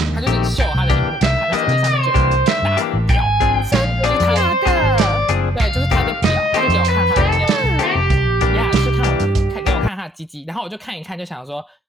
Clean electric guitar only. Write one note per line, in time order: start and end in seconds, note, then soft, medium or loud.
0.27 0.47 D#3 medium
0.27 0.46 A3 medium
0.27 0.46 C4 medium
0.27 0.46 G4 medium
0.90 1.09 E3 medium
0.90 1.09 A#3 medium
0.90 1.09 D4 medium
0.90 1.09 G4 medium
1.52 1.72 E3 soft
1.52 1.72 A#3 medium
1.52 1.72 D4 medium
1.52 1.71 G4 medium
2.14 2.35 E3 medium
2.14 2.34 A#3 medium
2.14 2.34 D4 medium
2.14 2.34 G4 medium
2.77 2.97 E3 medium
2.77 2.97 A#3 medium
2.77 2.97 D4 medium
2.77 2.96 G4 medium
3.40 3.60 F3 medium
3.40 3.60 C4 medium
3.40 3.60 D4 medium
3.40 3.59 G#4 medium
4.04 4.23 F3 medium
4.04 4.23 C4 medium
4.04 4.23 D4 medium
4.04 4.22 G#4 medium
4.65 4.86 F3 medium
4.65 4.85 C4 medium
4.65 4.85 D4 medium
4.65 4.85 G#4 medium
5.29 5.48 F3 medium
5.29 5.48 C4 medium
5.29 5.48 D4 medium
5.29 5.48 G#4 medium
5.91 6.11 D#3 medium
5.91 6.11 A3 medium
5.91 6.10 C4 medium
5.91 6.10 G4 medium
6.54 6.74 D#3 medium
6.54 6.73 A3 medium
6.54 6.73 C4 medium
6.54 6.73 G4 medium
7.17 7.36 D#3 medium
7.17 7.36 A3 medium
7.17 7.36 C4 medium
7.17 7.36 G4 medium
7.79 7.99 D#3 medium
7.79 7.99 A3 medium
7.79 7.98 C4 medium
7.79 7.98 G4 medium
8.41 8.61 E3 medium
8.41 8.61 A#3 medium
8.41 8.61 D4 medium
8.41 8.60 G4 medium
9.03 9.24 E3 medium
9.03 9.23 A#3 medium
9.03 9.23 D4 medium
9.03 9.23 G4 medium
9.67 9.86 E3 medium
9.67 9.86 A#3 medium
9.67 9.86 D4 medium
9.67 9.86 G4 medium